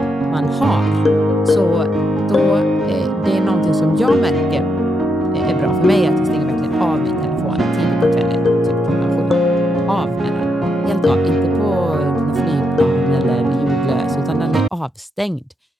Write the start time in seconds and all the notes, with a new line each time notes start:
Already playing: F#2 C#3 F#3 A#3 C#4 F#4
0.00 C#4
0.20 C#3
0.42 A#3
0.62 G#2 G#3 C4 D#4 A#4
0.85 D#3
1.05 G#3 A#4
1.29 C4
1.48 D#4 A#4
1.72 G#3
1.92 D#3 C4 D#4 A#4
2.16 G#3
2.34 D#3 G#3 C4 D#4 A#4 C5
2.59 G#4
2.79 G#3 C4 D#4 A#4
3.03 C4
3.23 G#3 C4 D#4 A#4
3.46 G#3
3.67 D#3
3.90 G#3
4.08 F#3 A#3 D#4 A#4
4.12 F#2 F#4
4.34 D#3
4.56 F#3
4.78 A#3
5.00 D#4
5.21 F#3
5.40 D#3 A#3 D#4 F#4
5.65 F#3
5.84 D#3 F#3 A#3 D#4 F#4
6.08 D#4
6.27 F#3 A#3 D#4 F#4
6.51 A#3
6.71 F#3 A#3 D#4 F#4
6.94 F#3
7.16 D#3
7.37 F#3
7.58 A#2 F3 G#3 C#4 F4
7.80 F3
8.02 C#4 A#4
8.23 F4
8.44 G#4 A#4
8.66 C#4
8.88 F3 G#3 C#4 F4
9.09 C#4
9.30 A#2 F3 G#3 C#4 F4 C5
9.53 G#4
9.74 G#3 C#4 F4
9.97 F4
10.17 F3 G#3 C#4 F4 G#4
10.41 C#4
10.62 F3 G#3 C#4 F4
10.84 C#4
11.04 F#2 C#3 F#3 A#3 C#4 F#4 A#4
11.28 C#3
11.51 A#3
11.72 C#4
11.93 F#4
12.15 A#3
12.36 C#3 F#3 A#3 C#4 F#4
12.59 A#3
12.78 F#2 C#3 F#3 A#3 C#4 F#4 A#4
13.02 F#4
13.23 F#3 A#3 C#4 F#4
13.45 C#4
13.66 F#3 A#3 C#4 F#4
13.89 A#3
14.10 C#3
14.32 A#3
14.53 G#2 G#3 C4 D#4 A#4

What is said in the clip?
man har. Så då, eh, det är någonting som jag märker Eh, är bra för mig, att jag stänger verkligen av min telefon tidigt på kvällen, typ klockan sju. Av med den. Helt av. Inte på något flygplan eller ljudlös, utan den är avstängd.